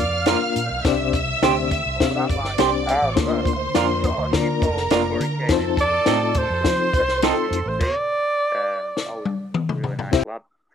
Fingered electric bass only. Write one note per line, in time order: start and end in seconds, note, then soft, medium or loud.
0.00 0.34 F2 medium
0.56 0.68 A#2 medium
0.70 0.82 B1 medium
0.85 1.33 C2 loud
1.42 1.79 D2 medium
1.86 1.98 C2 medium
2.01 2.25 C3 loud
2.29 2.54 G1 medium
2.59 2.95 C2 medium
3.02 3.14 A1 medium
3.17 3.66 D2 loud
3.75 4.12 F2 medium
4.18 4.30 D2 medium
4.33 4.57 D3 medium
4.62 4.86 F1 medium
4.90 5.15 F1 medium
5.20 5.51 D3 loud
5.49 5.98 F2 loud
6.07 6.43 A2 medium
6.50 6.62 F2 medium
6.64 6.89 F3 loud
6.94 7.30 C2 medium
7.51 7.63 F2 medium
7.66 7.78 A1 loud
10.13 10.23 C2 loud